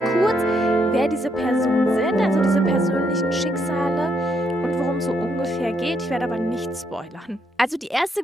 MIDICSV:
0, 0, Header, 1, 6, 480
1, 0, Start_track
1, 0, Key_signature, -1, "major"
1, 0, Tempo, 528169
1, 261, Time_signature, 2, 2, 24, 8
1, 2663, Tempo, 604230
1, 6749, End_track
2, 0, Start_track
2, 0, Title_t, "Flute"
2, 0, Program_c, 0, 73
2, 23, Note_on_c, 0, 79, 58
2, 77, Note_off_c, 0, 79, 0
2, 261, Note_on_c, 0, 77, 66
2, 962, Note_off_c, 0, 77, 0
2, 1215, Note_on_c, 0, 75, 42
2, 1443, Note_off_c, 0, 75, 0
2, 1449, Note_on_c, 0, 75, 38
2, 1674, Note_off_c, 0, 75, 0
2, 1680, Note_on_c, 0, 75, 41
2, 1916, Note_off_c, 0, 75, 0
2, 1925, Note_on_c, 0, 75, 44
2, 2151, Note_off_c, 0, 75, 0
2, 2156, Note_on_c, 0, 73, 51
2, 2396, Note_off_c, 0, 73, 0
2, 2402, Note_on_c, 0, 73, 47
2, 2649, Note_off_c, 0, 73, 0
2, 2655, Note_on_c, 0, 73, 42
2, 2893, Note_off_c, 0, 73, 0
2, 2904, Note_on_c, 0, 73, 34
2, 3138, Note_off_c, 0, 73, 0
2, 3143, Note_on_c, 0, 77, 39
2, 5670, Note_off_c, 0, 77, 0
2, 6749, End_track
3, 0, Start_track
3, 0, Title_t, "Oboe"
3, 0, Program_c, 1, 68
3, 0, Note_on_c, 1, 64, 59
3, 252, Note_on_c, 1, 65, 54
3, 266, Note_off_c, 1, 64, 0
3, 972, Note_off_c, 1, 65, 0
3, 1210, Note_on_c, 1, 69, 41
3, 1444, Note_off_c, 1, 69, 0
3, 1455, Note_on_c, 1, 69, 38
3, 1680, Note_off_c, 1, 69, 0
3, 1685, Note_on_c, 1, 69, 39
3, 1919, Note_off_c, 1, 69, 0
3, 1926, Note_on_c, 1, 69, 41
3, 2153, Note_off_c, 1, 69, 0
3, 2159, Note_on_c, 1, 70, 50
3, 2394, Note_off_c, 1, 70, 0
3, 2399, Note_on_c, 1, 70, 42
3, 2651, Note_off_c, 1, 70, 0
3, 2657, Note_on_c, 1, 70, 40
3, 2888, Note_off_c, 1, 70, 0
3, 2893, Note_on_c, 1, 70, 36
3, 3135, Note_off_c, 1, 70, 0
3, 3143, Note_on_c, 1, 69, 36
3, 5670, Note_off_c, 1, 69, 0
3, 6749, End_track
4, 0, Start_track
4, 0, Title_t, "Clarinet"
4, 0, Program_c, 2, 71
4, 0, Note_on_c, 2, 72, 67
4, 247, Note_off_c, 2, 72, 0
4, 253, Note_on_c, 2, 69, 56
4, 957, Note_off_c, 2, 69, 0
4, 1213, Note_on_c, 2, 60, 42
4, 1441, Note_off_c, 2, 60, 0
4, 1446, Note_on_c, 2, 60, 41
4, 1681, Note_off_c, 2, 60, 0
4, 1689, Note_on_c, 2, 60, 42
4, 1921, Note_off_c, 2, 60, 0
4, 1926, Note_on_c, 2, 60, 42
4, 2159, Note_off_c, 2, 60, 0
4, 2167, Note_on_c, 2, 61, 50
4, 2402, Note_off_c, 2, 61, 0
4, 2408, Note_on_c, 2, 61, 42
4, 2655, Note_off_c, 2, 61, 0
4, 2660, Note_on_c, 2, 61, 44
4, 2895, Note_off_c, 2, 61, 0
4, 2902, Note_on_c, 2, 61, 32
4, 3139, Note_off_c, 2, 61, 0
4, 3144, Note_on_c, 2, 60, 38
4, 5670, Note_off_c, 2, 60, 0
4, 6749, End_track
5, 0, Start_track
5, 0, Title_t, "French horn"
5, 0, Program_c, 3, 60
5, 0, Note_on_c, 3, 58, 54
5, 259, Note_on_c, 3, 57, 53
5, 273, Note_off_c, 3, 58, 0
5, 975, Note_off_c, 3, 57, 0
5, 1216, Note_on_c, 3, 60, 67
5, 1656, Note_off_c, 3, 60, 0
5, 1691, Note_on_c, 3, 57, 60
5, 1797, Note_off_c, 3, 57, 0
5, 1929, Note_on_c, 3, 55, 72
5, 2405, Note_on_c, 3, 53, 60
5, 2419, Note_off_c, 3, 55, 0
5, 2655, Note_off_c, 3, 53, 0
5, 2660, Note_on_c, 3, 53, 53
5, 3133, Note_off_c, 3, 53, 0
5, 3147, Note_on_c, 3, 53, 47
5, 5672, Note_off_c, 3, 53, 0
5, 6749, End_track
6, 0, Start_track
6, 0, Title_t, "Bassoon"
6, 0, Program_c, 4, 70
6, 0, Note_on_c, 4, 48, 58
6, 255, Note_on_c, 4, 41, 57
6, 268, Note_off_c, 4, 48, 0
6, 973, Note_off_c, 4, 41, 0
6, 1209, Note_on_c, 4, 41, 50
6, 1317, Note_off_c, 4, 41, 0
6, 1445, Note_on_c, 4, 41, 40
6, 1553, Note_off_c, 4, 41, 0
6, 1684, Note_on_c, 4, 41, 48
6, 1792, Note_off_c, 4, 41, 0
6, 1922, Note_on_c, 4, 41, 44
6, 2030, Note_off_c, 4, 41, 0
6, 2162, Note_on_c, 4, 41, 53
6, 2272, Note_off_c, 4, 41, 0
6, 2405, Note_on_c, 4, 41, 49
6, 2520, Note_off_c, 4, 41, 0
6, 2659, Note_on_c, 4, 41, 46
6, 2767, Note_off_c, 4, 41, 0
6, 2898, Note_on_c, 4, 41, 35
6, 3008, Note_off_c, 4, 41, 0
6, 3143, Note_on_c, 4, 41, 41
6, 5670, Note_off_c, 4, 41, 0
6, 6749, End_track
0, 0, End_of_file